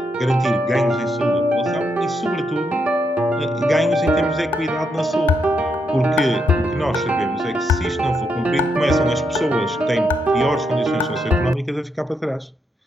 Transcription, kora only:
Already playing: F3 D4 F4 G4 A4
0.14 A#4
0.30 C4
0.45 D5
0.75 A#2
0.90 F5
1.21 D4
1.51 G5
1.66 F3
1.81 A4
1.96 G4
2.26 F4
2.56 A#4
2.71 C4
2.86 D5
3.17 A#2
3.32 F5
3.62 D4
3.92 G5
4.07 D#3 A#4
4.23 A#4
4.53 A4
4.68 A#3 A#4
4.98 D#4
5.13 D#4
5.44 G4
5.58 A#3
5.88 D#4
6.04 D#3
6.34 C5
6.49 F3 C5
6.64 C5
6.95 A#4
7.09 C4 C5
7.39 F4
7.55 F4
7.84 A4
7.99 C4
8.30 F4
8.45 F3
8.75 D5
8.90 D#3 A#4
9.06 A#4
9.36 A4
9.51 A#3 A#4
9.80 D#4
9.96 D#4
10.26 G4
10.40 A#3
10.71 D#4
10.86 D#3
11.16 C5
11.31 F3 C5
11.47 C5

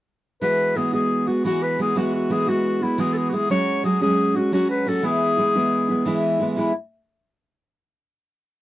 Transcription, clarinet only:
0.42 B4
0.77 G#4
0.93 G#4
1.28 F#4
1.45 F#4
1.63 B4
1.81 G#4
1.98 F#4
2.15 F#4
2.32 G#4
2.49 F#4
2.83 E4
3.00 G#4
3.14 G#4 A4
3.29 F#4
3.34 G#4
3.51 C#5
3.85 G#4
4.02 G#4
4.36 F#4
4.54 F#4
4.70 B4
4.88 A4
5.05 G#4
6.57 E4

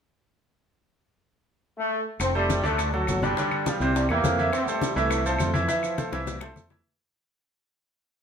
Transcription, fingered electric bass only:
2.20 F1
2.63 D2
3.08 G1
3.80 C2
4.09 E2
4.24 F2
4.96 C2
5.40 F2
6.12 C2
6.55 F2

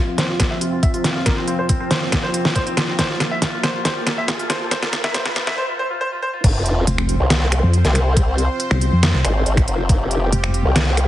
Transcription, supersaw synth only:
Already playing: F3 C4 F4
2.99 A#3
6.44 C4 F4 C5
9.89 G4

